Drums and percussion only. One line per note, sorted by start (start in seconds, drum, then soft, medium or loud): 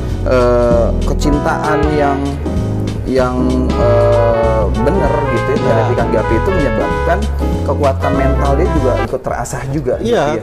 0.09 kick soft
0.09 open hi-hat soft
0.40 cross-stick soft
0.40 closed hi-hat soft
0.59 open hi-hat soft
0.71 kick soft
0.71 open hi-hat soft
1.02 closed hi-hat medium
1.32 kick soft
1.32 open hi-hat soft
1.64 cross-stick medium
1.64 closed hi-hat medium
1.83 kick medium
1.83 crash medium
2.25 closed hi-hat medium
2.46 open hi-hat soft
2.56 kick soft
2.56 open hi-hat soft
2.87 cross-stick medium
2.87 closed hi-hat medium
3.07 open hi-hat soft
3.19 kick soft
3.19 open hi-hat soft
3.50 closed hi-hat medium
3.70 snare medium
3.70 ride medium
4.12 cross-stick medium
4.12 closed hi-hat medium
4.43 kick soft
4.43 open hi-hat soft
4.62 kick medium
4.74 closed hi-hat soft
4.94 open hi-hat soft
5.05 kick soft
5.05 open hi-hat soft
5.37 cross-stick medium
5.37 closed hi-hat medium
5.56 snare medium
5.56 ride medium
5.98 closed hi-hat medium
6.18 open hi-hat soft
6.29 kick soft
6.29 open hi-hat soft
6.60 cross-stick medium
6.60 closed hi-hat medium
6.80 open hi-hat soft
6.91 kick soft
6.91 open hi-hat soft
7.22 closed hi-hat medium
7.42 open hi-hat soft
7.52 kick soft
7.52 open hi-hat soft
7.84 cross-stick medium
7.84 closed hi-hat medium
8.03 open hi-hat soft
8.14 kick soft
8.14 open hi-hat soft
8.45 closed hi-hat medium
8.65 open hi-hat soft
8.76 kick soft
8.76 open hi-hat soft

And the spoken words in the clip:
eh, kecintaan yang yang eh, bener gitu ya terhadap Ya. ikan gapi itu menyebabkan kekuatan mental dia juga ikut terasah juga gitu Iya, ya.